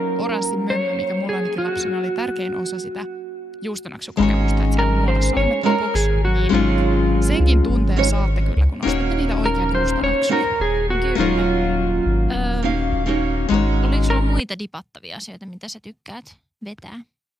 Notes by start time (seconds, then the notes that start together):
Already playing: F#3 A#3 C#4 D#4 A#4
0.70 C#5
1.29 G#4
1.58 F#4
4.17 G#1 G#3 C#4 D#4 F#4
4.22 C#5
4.79 A#4
5.08 C5
5.36 G#1 C#5
5.63 G#3 C#4 D#4 F#4 A#4 C#5
5.95 G#1 G#4
6.25 F#4
6.49 G#1 G#3 C#4 D#4
6.53 F#3 F4 C#5
7.39 C#2
7.69 G#1
7.96 G#3 C#4 D#4 F#4 C#5
8.56 C#2
8.82 D#1 A#3 C#4 D#4 F#4
8.88 C#5
9.46 A#4
9.75 C5
10.02 D#1 C#5
10.29 A#3 C#4 D#4 F#4 A#4 C#5
10.60 D#1 G#4
10.90 F#4
11.15 D#1 A#3 C#4 D#4
11.19 F#3 F4 C#5
12.06 G#1
12.35 D#1
12.62 A#3 C#4 D#4 F#4 F5
12.93 D#1
13.06 A#3 C#4 D#4 F#4 C#5
13.49 G#1 G#3 C#4 D#4 F#4
13.54 C#5
14.10 A#4